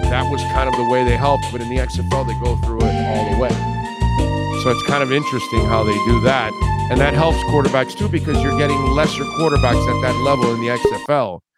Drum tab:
CC |----------------|x---------------|----------------|----------------|
HH |xxxxxxxxxxxxxxxx|-xxxx-xxxxxxxxox|x-xxx-xxxxxxxxxx|xxxxxxxxxxxxx-xx|
SD |----r-----r-r---|----o-------o---|----o-----o-o---|----o-----o-o---|
BD |o--o--o---o---oo|o--o---oo-------|o--o--o-o-o-----|o--o---oo-------|